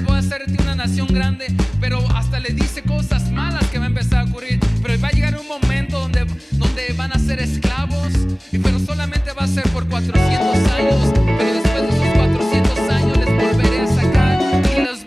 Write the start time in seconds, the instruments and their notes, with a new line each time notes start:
0.08 fingered electric bass F#2, kick, closed hi-hat
0.23 closed hi-hat
0.47 fingered electric bass F#2, closed hi-hat
0.59 fingered electric bass E2, kick, snare, clap
0.72 closed hi-hat
0.84 fingered electric bass F#2
0.96 closed hi-hat
1.08 fingered electric bass F#3, kick, closed hi-hat
1.23 fingered electric bass F#2, closed hi-hat
1.48 fingered electric bass F#2, closed hi-hat
1.59 kick, snare, clap
1.73 fingered electric bass G#1, closed hi-hat
1.85 fingered electric bass A1
1.98 fingered electric bass A#1, closed hi-hat
2.10 fingered electric bass B1, kick, closed hi-hat
2.25 closed hi-hat
2.49 fingered electric bass D2, closed hi-hat
2.61 kick, snare, clap
2.74 closed hi-hat
2.85 fingered electric bass B1
2.99 closed hi-hat
3.10 fingered electric bass B1, kick, closed hi-hat
3.25 closed hi-hat
3.36 fingered electric bass C#2
3.51 closed hi-hat
3.61 kick, snare, clap
3.75 fingered electric bass D2, closed hi-hat
3.87 fingered electric bass A1
4.00 fingered electric bass A#1, closed hi-hat
4.12 fingered electric bass B1, kick, closed hi-hat
4.26 closed hi-hat
4.38 open hi-hat
4.50 fingered electric bass B1, closed hi-hat
4.63 fingered electric bass A1, kick, snare, clap
4.76 closed hi-hat
4.88 fingered electric bass B1, open hi-hat
5.00 closed hi-hat
5.12 fingered electric bass A1, kick, closed hi-hat
5.27 closed hi-hat
5.38 open hi-hat
5.53 closed hi-hat
5.63 fingered electric bass B1, kick, snare, clap
5.76 closed hi-hat
5.89 fingered electric bass E2, open hi-hat
6.03 closed hi-hat
6.14 kick, closed hi-hat
6.28 closed hi-hat
6.40 open hi-hat
6.52 fingered electric bass C#2, closed hi-hat
6.64 kick, snare, clap
6.78 closed hi-hat
6.89 fingered electric bass E2, open hi-hat
7.02 closed hi-hat
7.14 fingered electric bass D2, kick, closed hi-hat
7.29 closed hi-hat
7.39 fingered electric bass D2, open hi-hat
7.54 closed hi-hat
7.64 kick, snare, clap
7.78 fingered electric bass E2, closed hi-hat
7.90 fingered electric bass E2, open hi-hat
8.03 fingered electric bass F2, closed hi-hat
8.15 fingered electric bass F#2, kick, closed hi-hat
8.29 closed hi-hat
8.40 open hi-hat
8.53 fingered electric bass F#2, closed hi-hat
8.65 fingered electric bass F#2, kick, snare, clap
8.79 closed hi-hat
8.90 fingered electric bass E2, open hi-hat
9.03 closed hi-hat
9.14 kick, clap, closed hi-hat
9.30 closed hi-hat
9.40 fingered electric bass F#2, open hi-hat
9.55 closed hi-hat
9.65 fingered electric bass E2, kick, snare, clap
9.78 closed hi-hat
9.90 fingered electric bass F2, open hi-hat
10.04 closed hi-hat
10.14 fingered electric bass F#1, grand piano F#3, string section F#3 E4 F#4 A4 F#5, clean electric guitar E4 A4 C#5, kick, crash
10.28 grand piano E4 G#4, muted clean electric guitar stroke
10.40 grand piano A3 E4 G#4, muted clean electric guitar stroke, open hi-hat
10.53 fingered electric bass F#2, clean electric guitar E4 A4 C#5, closed hi-hat
10.65 string section C#4 C#5, muted clean electric guitar stroke, kick, snare, clap, closed hi-hat
10.78 grand piano A3 E4 G#4, clean electric guitar E4 A4 C#5
10.90 fingered electric bass C#2, grand piano F#3, muted clean electric guitar stroke, open hi-hat
11.03 grand piano A3 E4 G#4, muted clean electric guitar stroke, closed hi-hat
11.14 fingered electric bass A1, grand piano F#3, muted clean electric guitar stroke, kick, closed hi-hat
11.28 string section D4 D5, clean electric guitar E4 A4 C#5
11.39 grand piano A3 E4 G#4, clean electric guitar E4 A4 E5, open hi-hat
11.53 string section E4 E5, grand piano E4 G#4, muted clean electric guitar stroke, closed hi-hat
11.64 clean electric guitar E4 A4 C#5, string section E4 E5, kick, snare, clap, closed hi-hat
11.77 grand piano A3 E4 G#4, string section C#4 C#5, muted clean electric guitar stroke
11.89 fingered electric bass F1, string section D4 D5, muted clean electric guitar stroke, open hi-hat
12.02 grand piano F#3, string section E4 E5, clean electric guitar E4 A4 C#5, closed hi-hat
12.14 fingered electric bass F#1, grand piano F#3, clean electric guitar E4 A4 C#5, kick, closed hi-hat
12.27 grand piano E4 G#4, muted clean electric guitar stroke
12.39 grand piano A3 E4 G#4, muted clean electric guitar stroke, open hi-hat
12.52 fingered electric bass F#2, clean electric guitar E4 A4 C#5, closed hi-hat
12.64 muted clean electric guitar stroke, kick, snare, clap, closed hi-hat
12.76 grand piano A3 E4 G#4, clean electric guitar E4 A4 C#5
12.88 fingered electric bass F#1, grand piano F#3, muted clean electric guitar stroke, open hi-hat
13.01 grand piano A3 E4 G#4, muted clean electric guitar stroke, closed hi-hat
13.13 grand piano F#3, muted clean electric guitar stroke, kick, closed hi-hat
13.27 fingered electric bass A1, clean electric guitar E4 A4 C#5
13.38 grand piano A3 E4 G#4, clean electric guitar E4 A4 E5, open hi-hat
13.52 fingered electric bass A1, grand piano E4 G#4, muted clean electric guitar stroke, closed hi-hat
13.63 clean electric guitar E4 A4 C#5, kick, snare, clap, closed hi-hat
13.76 grand piano A3 E4 G#4, muted clean electric guitar stroke
13.89 fingered electric bass F1, muted clean electric guitar stroke, open hi-hat
14.02 grand piano F#3, clean electric guitar E4 A4 C#5, closed hi-hat
14.13 fingered electric bass F#1, grand piano D3 A3, string section C#4 F#4 F#5, clean electric guitar D4 F#4 C#5, kick, closed hi-hat
14.28 grand piano E4 F#4, muted clean electric guitar stroke
14.39 grand piano C#4 E4 F#4, muted clean electric guitar stroke, open hi-hat
14.53 fingered electric bass F#2, clean electric guitar D4 F#4 C#5, closed hi-hat
14.64 string section C#4 C#5, muted clean electric guitar stroke, kick, snare, clap, closed hi-hat
14.77 grand piano C#4 E4 F#4, clean electric guitar D4 F#4 C#5